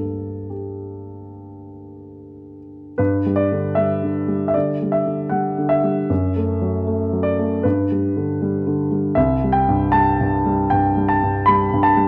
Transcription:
Already playing: G2 G3 A#3 D4 A4
0.50 G4
2.98 G2 B4
3.26 G3
3.36 D5
3.52 D3
3.75 G3 E5
4.03 D3
4.28 G3
4.48 E5
4.54 D3 D5
4.83 G3
4.92 E5
5.06 D3
5.29 G3 F#5
5.58 D3
5.69 E5
5.84 G3
6.10 F#2
6.36 A3
6.62 F#3
6.87 A3
7.13 F#3
7.23 D5
7.39 A3
7.63 G2 B4
7.92 G3
8.17 D3
8.42 G3
8.67 D3
8.92 G3
9.15 C2 E5
9.44 G3
9.53 G5
9.68 G2
9.92 G3 A5
10.21 G2
10.46 G3
10.70 G2 G5
10.97 G3
11.09 A5
11.23 G2
11.46 G3 B5
11.73 G2
11.83 A5
11.97 G3

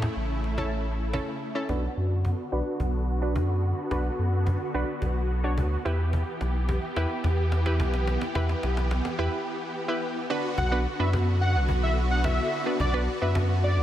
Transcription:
Already playing: C#3 A3 E4
0.02 cajon bass, cajon slap
0.16 A1
0.44 cajon slap
0.58 C#4 E4 A4, cajon bass
1.13 C#4 E4 A4, cajon bass, cajon slap
1.55 C#4 E4 A4
1.69 B1 D3 B3 D4 F#4 B4, cajon bass, cajon slap
1.97 F#2
2.25 cajon bass, cajon slap
2.52 B1 D4 F#4 B4
2.80 B1, cajon bass, cajon slap
3.22 D4 F#4 B4
3.36 F#2, cajon bass, cajon slap
3.91 B1 D4 F#4 B4, cajon bass, cajon slap
4.05 cajon slap
4.19 F#2
4.32 cajon slap
4.46 cajon bass, cajon slap
4.61 cajon slap
4.74 B1 D4 F#4 B4
4.88 cajon slap
5.02 B1, cajon bass, cajon slap
5.16 cajon slap
5.44 D4 F#4 C#5, cajon slap
5.58 D2, cajon bass, cajon slap
5.72 cajon slap
5.85 E2 E3 B3 E4 G4 B4, cajon slap
6.00 cajon slap
6.13 cajon bass, cajon slap
6.27 cajon slap
6.41 B1, cajon slap
6.55 cajon slap
6.69 cajon bass, cajon slap
6.83 cajon slap
6.96 E2 E4 G4 B4, cajon slap
7.10 cajon slap
7.24 E2, cajon bass, cajon slap
7.38 cajon slap
7.52 cajon slap
7.66 E4 G4 B4, cajon slap
7.80 B1, cajon bass, cajon slap
7.94 cajon slap
8.07 cajon slap
8.21 cajon slap
8.35 E2 E4 G4 B4, cajon bass, cajon slap
8.49 cajon slap
8.63 B1, cajon slap
8.77 cajon slap
8.91 cajon slap
9.05 cajon slap
9.19 E2 E4 G4 B4
9.33 cajon slap
9.88 E4 G4 B4
10.30 D3 B3 D4 F#4 B4
10.58 B1 D3 B3 F#4 F#5, cajon bass
10.72 B3 D4 F#4 B4, cajon slap
10.86 cajon slap
10.99 F#2 B3 D4 F#4 B4 E5
11.13 cajon bass, cajon slap
11.27 cajon slap
11.41 F#5, cajon slap
11.55 B1, cajon slap
11.69 cajon bass
11.83 E5, cajon slap
12.11 F#5
12.24 E5, cajon bass, cajon slap
12.38 cajon slap
12.52 cajon slap
12.66 B3 D4 F#4 B4, cajon slap
12.80 B1 D5, cajon bass
12.94 B3 D4 F#4 B4
13.22 F#2 B3 D4 F#4 B4 E5
13.35 cajon bass, cajon slap
13.49 cajon slap
13.63 D5, cajon slap
13.77 B1, cajon slap

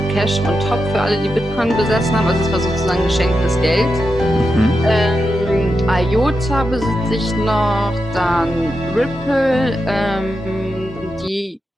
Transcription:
Already playing: G1 G2 D3 B3 D4 G4 D5 G5
0.01 D4 B4 D5
0.23 G4 D5
0.44 D4 G4 B4 C#5 G5
0.65 G4 D5
0.86 D4 B4
1.07 G4 D5
1.27 D3 D4 B4 D5
1.49 D4 G4 D5
1.68 E1 E2 G3 B3 G4 B4 E5 A5
1.90 B2 B3
2.12 E4
2.32 G4
2.52 E4 B4
2.72 B3 E5
2.93 B1 B2 G3 E4 G4 B4 C#5
3.12 B3 E5
3.33 E4 B4
3.54 G4
3.76 B2 E4 B5
3.97 B3 E4 A5
4.19 E1 E2 G3 B4 G5
4.40 B2 B3
4.61 E4
4.81 G4
5.02 E4 B4
5.24 B3 E5
5.46 B1 B2 G3 E4 G4 A4 B4 E5
5.67 B3 E5
5.90 E4 G4 B4
6.14 G4
6.37 B2 E4 B4
6.60 B3 E4
6.81 A1 A2 A3 C#4 E4 A4 C#5 B5
7.05 E3 C#4
7.26 E4 B4
7.48 C#4 A4
7.69 A3 C#5
7.92 C#4 E5
8.13 E1 E2 E4 A4 C#5 E5 A5
8.35 C#4 E5
8.58 A3 C#5
8.81 C#4 A4
9.03 E3 E4
9.27 C#4 E4
9.49 A1 A2 A3 E5
9.53 C#5
9.72 C#4
9.76 E3
9.97 E4
10.22 C#4 A4
10.44 A3
10.49 C#5
10.69 C#4 E5
10.93 E1 E2 E4 A4 C#5
11.17 C#4 E5

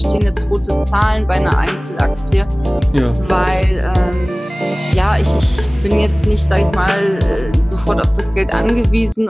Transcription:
Already playing: C2 D3 G3 C4 G4
0.04 D3 G3 C4 D4, closed hi-hat, shaker
0.21 A#1, kick, shaker
0.36 cross-stick, shaker
0.54 shaker
0.69 C2 D3 G3 C4 D4, closed hi-hat, shaker
0.86 shaker
1.02 C2, kick, shaker
1.19 shaker
1.34 D3 G3 C4 D4, closed hi-hat, shaker
1.52 A1, kick, cross-stick, shaker
1.67 cross-stick, clap, shaker
1.84 shaker
2.00 F1 D3 G3 C4 D4, kick, closed hi-hat, shaker
2.17 shaker
2.32 A#1 A#3 F4, kick, shaker
2.50 shaker
2.65 F3 G3 A#3 D4, closed hi-hat, shaker
2.82 A#1, kick, shaker
2.97 cross-stick, shaker
3.15 shaker
3.30 A1 F3 G3 A#3 D4, cross-stick, closed hi-hat, shaker
3.47 cross-stick, shaker
3.63 A#1, kick, reverse cymbal, shaker
3.80 shaker
3.95 F3 G3 A#3 D4 C5, kick, closed hi-hat, shaker
4.12 C2, shaker
4.28 D5
4.50 F5
4.61 F3 G3 A#3 D4
4.72 F5
4.93 D2 D3 F3 A3 E4, kick, crash, downlifter, shaker
5.10 shaker
5.26 F3 A3 D4 E4, closed hi-hat, shaker
5.43 C2, kick, shaker
5.58 cross-stick, shaker
5.75 shaker
5.91 D2 F3 A3 D4 E4, closed hi-hat, shaker
6.08 shaker
6.23 D2, kick, shaker
6.40 shaker
6.56 F3 A3 D4 E4, closed hi-hat, shaker
6.73 A#1, cross-stick, shaker
6.89 cross-stick, clap, shaker
7.06 shaker
7.21 E1 F3 A3 D4 E4, kick, closed hi-hat, shaker
7.38 shaker
7.54 A1 C#3 E3 E4, kick, shaker
7.71 shaker
7.86 E3 A3 C#4 E4, closed hi-hat, shaker
8.04 A1, kick, shaker
8.19 cross-stick, shaker
8.36 shaker
8.52 G1 E3 A3 C#4 E4, closed hi-hat, shaker
8.69 cross-stick, shaker
8.84 A1, kick, shaker
9.01 shaker

